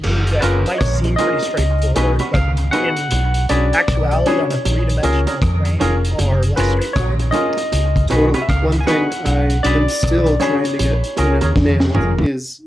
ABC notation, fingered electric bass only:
X:1
M:4/4
L:1/16
Q:"Swing 16ths" 1/4=78
K:F#
V:1 name="Fingered electric bass" clef=bass
F,,,2 F,,, z A,,,2 z2 C,,2 B,,, z C,,2 z2 | B,,,2 B,,, z B,,,2 z2 A,,,2 C,, z E,,2 E,,,2 | F,,,2 F,,, z A,,,2 z2 C,,2 B,,, z C,,2 z2 | B,,,2 B,,, z B,,,2 z2 A,,, z C,, D,, E,,2 E,,,2 |]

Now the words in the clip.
you that might seem pretty straightforward, but in actuality on a three dimensional frame are less straightforward? Totally. One thing I am still trying to get, you know, nailed is